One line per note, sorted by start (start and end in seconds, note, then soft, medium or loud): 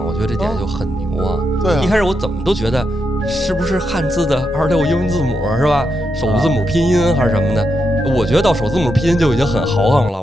0.00 3.19 C#1 medium
0.00 3.19 C#2 medium
0.00 0.34 G#4 medium
0.16 0.35 E3 soft
0.36 0.55 G#4 soft
0.56 0.94 C#4 soft
0.99 1.17 E3 soft
1.19 1.38 G#4 medium
1.19 1.54 A4 medium
1.40 1.58 C#4 soft
1.59 1.78 G#2 medium
1.59 1.98 G#4 medium
1.79 1.98 E3 medium
2.00 2.19 G#4 soft
2.21 2.58 C#4 soft
2.61 2.80 E3 soft
2.81 3.16 G#4 medium
3.02 3.19 C#4 soft
3.22 4.78 E1 medium
3.22 4.79 E2 medium
3.22 3.56 C#5 loud
3.41 3.60 E3 medium
3.61 3.80 G#4 medium
3.61 3.96 B4 medium
3.82 4.18 C#4 soft
4.01 4.80 C#5 medium
4.23 4.41 E3 medium
4.43 4.61 G#4 medium
4.62 4.79 C#4 medium
4.82 6.38 F#1 medium
4.82 6.38 F#2 medium
4.82 6.38 D#5 loud
5.03 5.21 D#3 medium
5.22 5.40 D#4 medium
5.43 5.78 A3 soft
5.81 5.99 D#3 medium
6.02 6.20 D#4 medium
6.23 6.39 A3 medium
6.41 7.97 G1 medium
6.41 7.97 G2 medium
6.41 7.20 D#5 loud
6.62 6.80 D#3 soft
6.82 7.00 C#4 medium
7.02 7.37 A#3 medium
7.20 7.98 C#5 loud
7.41 7.59 D#3 medium
7.59 7.78 C#4 medium
7.80 7.98 A#3 medium
7.99 9.57 G1 medium
7.99 9.57 G2 medium
7.99 9.16 C5 loud
8.19 8.38 D#3 medium
8.41 8.58 C#4 medium
8.60 8.96 A#3 medium
9.01 9.19 D#3 soft
9.22 9.40 C#4 soft
9.22 9.57 A#4 medium
9.43 9.60 A#3 medium
9.62 10.09 G#1 medium
9.62 10.09 G#2 medium
9.62 10.09 A#4 loud
9.84 10.02 G#3 soft
10.05 10.09 D#4 medium